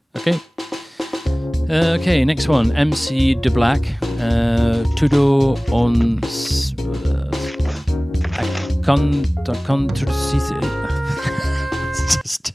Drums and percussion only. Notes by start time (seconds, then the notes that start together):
0.17 snare
0.31 snare
0.58 snare
0.72 snare
1.00 snare
1.13 snare
1.27 kick, closed hi-hat
1.54 kick, closed hi-hat
1.82 snare, closed hi-hat
1.97 snare
2.10 kick, closed hi-hat
2.37 closed hi-hat
2.51 snare
2.64 kick, closed hi-hat
2.92 snare, closed hi-hat
3.19 kick, closed hi-hat
3.48 kick, closed hi-hat
3.75 kick, closed hi-hat
4.02 snare, closed hi-hat
4.17 snare
4.30 kick, closed hi-hat
4.57 kick, closed hi-hat
4.72 snare
4.85 kick, closed hi-hat
5.13 snare, closed hi-hat
5.40 closed hi-hat
5.55 snare
5.67 kick, closed hi-hat
5.95 kick, closed hi-hat
6.23 snare, closed hi-hat
6.38 snare
6.51 kick, closed hi-hat
6.78 closed hi-hat
6.93 snare
7.05 kick, closed hi-hat
7.33 snare, closed hi-hat
7.60 kick, closed hi-hat
7.75 snare
7.88 kick, closed hi-hat
8.14 kick, closed hi-hat
8.43 snare, closed hi-hat
8.70 kick, closed hi-hat
8.96 kick, closed hi-hat
9.11 snare
9.24 kick, closed hi-hat
9.53 snare
9.71 mid tom
9.89 floor tom
10.07 kick, closed hi-hat
10.34 kick, closed hi-hat
10.62 snare, closed hi-hat
10.90 kick, closed hi-hat
11.17 closed hi-hat
11.44 kick, closed hi-hat
11.72 snare, closed hi-hat
11.99 kick, closed hi-hat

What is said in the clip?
Okay. Uh, okay, next one. MC De Black. Uh, Tudo on. s- Uh, a con- a controsi- That's just.